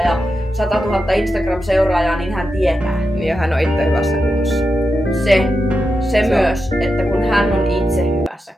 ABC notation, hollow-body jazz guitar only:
X:1
M:4/4
L:1/8
Q:"Swing" 1/4=145
K:Bb
V:1 name="Hollow-body jazz guitar"
[B,DAc] z2 [B,DAc] z4 | z4 z [F,_A,D]3 | [K:Eb] z [G,B,D]3 z4 | z3 [D,B,C_G] z4 |
z3 [F,B,D]3 z2 |]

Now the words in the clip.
ja 100 000 Instagram-seuraajaa, niin hän tietää Niin ja hän on itse hyvässä kunnossa. se, se, Se se on- myös, että kun hän on itse hyvässä